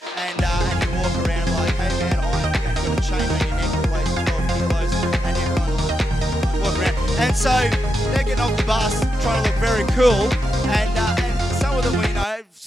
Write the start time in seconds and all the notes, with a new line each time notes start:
0.06 snare
0.17 snare
0.28 snare
0.39 C3 F3 G#3 F4 G#5, kick, closed hi-hat, crash, impact
0.50 F4 C5
0.60 F2 G#4 C5, open hi-hat
0.71 F2 F5 G#5, closed hi-hat
0.82 G#4 C5, kick, clap, closed hi-hat
0.93 C2 C3 F3 G#3 F4 G#5
1.03 F2 C3 F3 G#3 F4 C5 F5, open hi-hat
1.14 F2 C5, closed hi-hat
1.25 C3 F3 G#3 F4 G#4 G#5, kick, closed hi-hat
1.36 F4 C5
1.47 F2 C3 F3 G#3 C4 F4 G#5, open hi-hat
1.57 F2 F4 C5, closed hi-hat
1.68 C3 F3 G#3 F4 G#4 C5, kick, clap, closed hi-hat
1.79 F2 C3 F3 G#3 F4 G5
1.90 F2 C5, open hi-hat
2.00 F2 C3 F3 G#3 F4 C5, closed hi-hat
2.11 C3 G3 A#3 D#4 G5, kick, closed hi-hat
2.22 D#4 A#4
2.33 D#2 G4 A#4, open hi-hat
2.44 D#2 D#5 G5, closed hi-hat
2.54 G4 A#4, kick, clap, closed hi-hat
2.65 A#1 C3 D#3 G3 A#3 D#4 G5
2.76 D#2 C3 G3 A#3 D#4 A#4 D#5, open hi-hat
2.87 D#2 A#4, closed hi-hat
2.98 C3 G3 A#3 D#4 G4 G5, kick, closed hi-hat
3.09 D#4 A#4
3.19 D#2 C3 G3 A#3 D#4 G5, open hi-hat
3.30 D#2 D#4 A#4, open hi-hat
3.41 C3 G3 A#3 D#4 G4 A#4, kick, clap, closed hi-hat
3.52 D#2 C3 D#3 G3 A#3 D#4 F5
3.62 D#2 A#4, open hi-hat
3.73 D#2 C3 G3 A#3 D#4 A#4, closed hi-hat
3.84 C3 F3 G#3 F4 G#5, kick, closed hi-hat
3.95 F4 C5
4.06 F2 G#4 C5, open hi-hat
4.16 F2 F5 G#5, closed hi-hat
4.27 G#4 C5, kick, clap, closed hi-hat
4.38 C2 C3 F3 G#3 F4 G#5
4.49 F2 C3 F3 G#3 F4 C5 F5, open hi-hat
4.60 F2 C5, closed hi-hat
4.70 C3 F3 G#3 F4 G#4 G#5, kick, closed hi-hat
4.81 F4 C5
4.92 F2 C3 F3 G#3 C4 F4 G#5, open hi-hat
5.03 F2 F4 C5, closed hi-hat
5.13 C3 F3 G#3 F4 G#4 C5, kick, clap, closed hi-hat
5.24 F2 C3 F3 G#3 F4 G5
5.35 F2 C5, open hi-hat
5.46 F2 C3 F3 G#3 F4 C5, closed hi-hat
5.56 C3 G3 A#3 D#4 G5, kick, closed hi-hat
5.67 D#4 A#4
5.78 D#2 G4 A#4, open hi-hat
5.89 D#2 D#5 G5, closed hi-hat
6.00 G4 A#4, kick, clap, closed hi-hat
6.11 A#1 C3 D#3 G3 A#3 D#4 G5
6.21 D#2 C3 G3 A#3 D#4 A#4 D#5, open hi-hat
6.32 D#2 A#4, closed hi-hat
6.43 C3 G3 A#3 D#4 G4 G5, kick, closed hi-hat
6.54 D#4 A#4
6.64 D#2 C3 G3 A#3 D#4 D#5, open hi-hat
6.75 D#2 D#4 A#4, open hi-hat
6.86 C3 G3 A#3 D#4 G4 A#4, kick, clap, closed hi-hat
6.97 D#2 C3 D#3 G3 A#3 D#4 C5
7.08 D#1 A#4, open hi-hat
7.18 D#2 C3 G3 A#3 D#4 A#4, closed hi-hat
7.29 C3 G#3 A#3 D#4 G#4 G#5, kick, closed hi-hat
7.40 G#4
7.51 G#1 G#4 C5, open hi-hat
7.62 G#1 G#5, closed hi-hat
7.72 G#4 C5, kick, clap, closed hi-hat
7.83 D#2 C3 G#3 A#3 D#4 G#5
7.94 G#1 C3 G#3 A#3 D#4 G#4 G#5, open hi-hat
8.05 G#1 G#4, closed hi-hat
8.16 C3 G#3 A#3 D#4 C5 G#5, kick, closed hi-hat
8.26 G#4
8.37 G#1 C3 G#3 A#3 D#4 G#5, open hi-hat
8.48 G#1 G#4, closed hi-hat
8.59 C3 G#3 A#3 D#4 G#4 C5, kick, clap, closed hi-hat
8.70 G#1 C3 G#3 A#3 D#4 G5
8.81 G#1 G#4, open hi-hat
8.91 G#1 C3 G#3 A#3 D#4 G#4, closed hi-hat
9.02 C3 G3 A#3 C4 D#4 G5, kick, closed hi-hat
9.13 C4 C5
9.24 C2 D#4 C5, open hi-hat
9.34 C2 C5 G5, closed hi-hat
9.45 D#4 C5, kick, clap, closed hi-hat
9.56 G1 C3 G3 A#3 D#4 G5
9.67 C2 C3 G3 A#3 D#4 C5, open hi-hat
9.78 C2 C5, closed hi-hat
9.88 C3 G3 A#3 D#4 G5, kick, closed hi-hat
9.99 C4 C5
10.10 C2 C3 G3 A#3 D#4 G5, open hi-hat
10.21 C2 C4 C5, open hi-hat
10.31 C3 G3 A#3 D#4 C5, kick, clap, closed hi-hat
10.42 C2 C3 G3 A#3 D#4 F5
10.53 C2 C5, open hi-hat
10.64 C2 C3 G3 A#3 C4 D#4 C5, closed hi-hat
10.75 C3 F3 G#3 F4 F5, kick, closed hi-hat
10.85 F4
10.96 F2 F4 G#4, open hi-hat
11.07 F2 F5, closed hi-hat
11.18 F4 G#4, kick, clap, closed hi-hat
11.29 C2 C3 F3 G#3 F4 F5
11.39 F2 C3 F3 G#3 F4 F5, open hi-hat
11.50 F2 F4, closed hi-hat
11.61 C3 F3 G#3 F4 G#4 F5, kick, closed hi-hat
11.72 F4
11.83 F2 C3 F3 G#3 C4 F4 F5, open hi-hat
11.93 F2 F4, closed hi-hat
12.04 C3 F3 G#3 F4 G#4, kick, clap, closed hi-hat
12.15 F2 C3 F3 G#3 F4 D#5